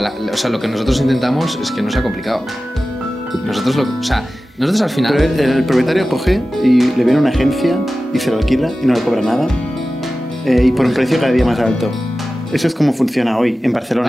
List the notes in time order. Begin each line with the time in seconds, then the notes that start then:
Already playing: B3 C#4 D#4 F#4 B4 C#5 D#5 B5
0.07 tambourine
0.22 D#4 F#4 C#5
0.34 clap
0.59 B3 D#4 F#4 C#5, tambourine
0.86 G#3 B3 C#4 E4 B4 D#5, kick
0.97 E5
1.14 tambourine
1.29 B3 E4 B4
1.40 C#6, clap
1.57 C#3 G#3 B3 E4 B4
1.67 E6, tambourine
1.93 G#3 B3 E4 G#6, kick
1.97 B4
2.23 tambourine
2.37 B3 E4 B4
2.47 F#6, clap
2.74 A3 B3 E4 A4 E5, kick, tambourine
3.01 A3 B3 E4 A4 E6
3.27 F#6, tambourine
3.45 B3 E4 A4
3.55 E6, clap
3.73 A2 A3 B3 E4 A4
3.85 tambourine
4.11 kick, crash
4.91 C#4
5.17 E2 E3 G#3 B3 D#4 G#4, kick, crash
5.44 E4, tambourine
5.71 F#4, clap
5.98 G#3 B3 E4, tambourine
6.02 G#4
6.27 kick
6.52 G#3 B3 D#4 G#4, tambourine
6.80 G#3 B3 D#4 G#4, clap
7.05 G#3 B3 D#4 G#4, tambourine
7.33 B3 C#4 D#4 F#4 C#5, kick
7.60 C#4, tambourine
7.88 clap
8.13 B3 D#4 F#4 C#5, tambourine
8.42 kick
8.69 B3 D#4 F#4 C#5, tambourine
8.95 B3 D#4 F#4 C#5, clap
9.21 B3 D#4 F#4 C#5, tambourine
9.48 C#3 E3 G#3 B3 E4, kick
9.76 E4, tambourine
10.02 E4, clap
10.30 E3 G#3 B3 E4, tambourine
10.57 F#4, kick
10.84 E3 G#3 B3 E4, tambourine
11.11 E3 G#3 B3 E4, clap
11.38 E3 A3 B3 E4, kick, tambourine
11.65 A2 E3 A3 B3 E4
11.93 tambourine
12.20 clap
12.46 E3 A3 B3 E4, tambourine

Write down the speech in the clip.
La- la- o sea, lo que nosotros intentamos es que no sea complicado. Nosotros, lo, o sea, nosotros al final... Pero el, el propietario coge y le viene una agencia y se lo alquila y no le cobra nada. eh, y por un precio cada día más alto. Eso es como funciona hoy en Barcelona.